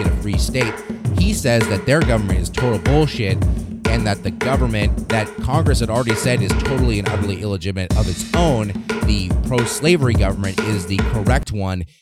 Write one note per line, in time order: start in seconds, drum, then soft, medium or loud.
0.04 kick medium
0.04 low conga medium
0.04 shaker medium
0.21 shaker medium
0.33 kick medium
0.33 shaker medium
0.48 high conga medium
0.48 shaker medium
0.61 finger snap medium
0.61 cross-stick medium
0.61 shaker medium
0.77 shaker medium
0.90 high conga medium
1.05 mid tom medium
1.05 shaker medium
1.18 kick loud
1.18 low conga medium
1.18 shaker medium
1.33 high conga medium
1.33 shaker medium
1.47 high conga soft
1.60 finger snap loud
1.60 cross-stick loud
1.60 high conga medium
1.60 shaker medium
1.75 low conga medium
1.75 shaker medium
1.90 shaker medium
2.01 finger snap medium
2.01 kick loud
2.01 cross-stick medium
2.01 high conga medium
2.17 high conga medium
2.17 shaker medium
2.29 kick medium
2.29 low conga medium
2.29 shaker medium
2.46 shaker medium
2.57 finger snap medium
2.57 cross-stick loud
2.57 shaker medium
2.73 high conga medium
2.73 shaker medium
2.86 finger snap medium
2.86 kick loud
2.86 cross-stick medium
2.86 shaker medium
3.02 shaker medium
3.14 high conga medium
3.29 mid tom medium
3.29 shaker medium
3.42 kick loud
3.42 low conga medium
3.42 shaker medium
3.57 high conga medium
3.57 shaker medium
3.71 high conga soft
3.85 finger snap loud
3.85 kick loud
3.85 cross-stick loud
3.85 high conga medium
3.85 shaker medium
3.99 low conga medium
3.99 shaker medium
4.14 shaker medium
4.27 high conga medium
4.41 finger snap medium
4.41 cross-stick medium
4.41 high conga medium
4.41 shaker medium
4.53 kick loud
4.53 low conga medium
4.53 shaker medium
4.70 shaker medium
4.82 kick medium
4.82 shaker medium
4.97 high conga medium
4.97 shaker medium
5.10 finger snap medium
5.10 cross-stick loud
5.10 shaker medium
5.26 shaker medium
5.38 high conga medium
5.54 mid tom loud
5.54 shaker medium
5.66 kick loud
5.66 low conga medium
5.66 shaker medium
5.81 high conga medium
5.81 shaker medium
5.95 open hi-hat soft
5.95 high conga soft
5.95 shaker soft
6.09 finger snap medium
6.09 cross-stick loud
6.09 high conga medium
6.09 shaker medium
6.23 low conga medium
6.23 shaker medium
6.37 mid tom loud
6.37 shaker medium
6.50 finger snap medium
6.50 kick loud
6.50 cross-stick loud
6.50 high conga medium
6.65 finger snap medium
6.65 cross-stick medium
6.65 high conga medium
6.65 shaker medium
6.77 kick medium
6.77 low conga medium
6.77 shaker medium
6.94 shaker medium
7.06 finger snap medium
7.06 cross-stick loud
7.06 mid tom medium
7.06 shaker medium
7.21 high conga medium
7.21 shaker medium
7.90 kick loud
7.90 crash loud
7.90 low conga medium
7.90 shaker medium
8.05 high conga medium
8.05 shaker medium
8.20 open hi-hat medium
8.20 high conga medium
8.33 finger snap medium
8.33 kick loud
8.33 cross-stick loud
8.33 high conga medium
8.33 shaker medium
8.47 low conga medium
8.47 shaker medium
8.63 shaker medium
8.75 high conga medium
8.89 finger snap medium
8.89 cross-stick medium
8.89 high conga medium
8.89 shaker medium
9.01 kick medium
9.01 low conga medium
9.01 shaker medium
9.18 shaker medium
9.30 kick loud
9.30 shaker medium
9.46 high conga medium
9.46 shaker medium
9.58 finger snap medium
9.58 cross-stick loud
9.58 shaker medium
9.74 shaker medium
9.87 high conga medium
10.02 mid tom medium
10.02 shaker medium
10.15 kick loud
10.15 low conga medium
10.15 shaker medium
10.30 high conga medium
10.30 shaker soft
10.44 open hi-hat medium
10.44 high conga medium
10.57 finger snap loud
10.57 cross-stick loud
10.57 high conga medium
10.57 shaker medium
10.72 low conga medium
10.72 shaker medium
10.87 shaker medium
10.99 finger snap medium
10.99 kick loud
10.99 cross-stick medium
10.99 high conga medium
11.14 high conga medium
11.14 shaker medium
11.26 kick loud
11.26 low conga medium
11.26 shaker medium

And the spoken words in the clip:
it a free state, he says that their government is total bullshit and that the government that Congress had already said is totally and utterly illegitimate of its own, the pro slavery government, is the correct one,